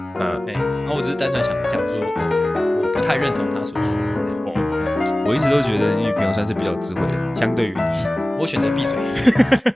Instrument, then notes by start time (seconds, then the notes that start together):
grand piano
0.15 F#3 A#3 F4
0.54 C#2
0.59 A#4
0.95 F#3 A#3 F4
1.25 C#5
1.34 B1
1.39 D5
1.64 C#5
1.73 A3 B3 D4
1.78 B4
2.02 A4
2.16 E2 G#4
2.31 A#4
2.44 G#4
2.55 G#3 D4 E4 F#4
2.83 A#4
2.95 A1 B4
3.21 G#4
3.34 G#3 A3 B3 C#4
3.75 E1 G#2
4.15 G#3 A3 B3 C#4
4.56 D#2 D#3
4.72 A#4
4.86 C#5
4.96 F#3 C#4 D#4
5.00 F5
5.26 D#5
5.36 C2
5.43 E5
5.64 G4
5.76 E3 A#3 C4 D4
5.80 A#4
6.04 D5
6.16 F2 E5
6.55 F3 G3 A3 E4
6.96 C2 E3
7.36 F3 G3 A3 E4
7.75 E2 E5
8.05 D5
8.16 G3 D4 E4
8.56 A1 C#3
8.63 C#5
8.84 C#5
8.96 G3 A3 C#4 F4
9.35 D2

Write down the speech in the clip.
嗯，哎，然后我只是单纯想讲说，哦。我不太认同他所说的这样哦，嗯，我一直都觉得你女朋友算是比较有智慧的，相对于你，我选择闭嘴。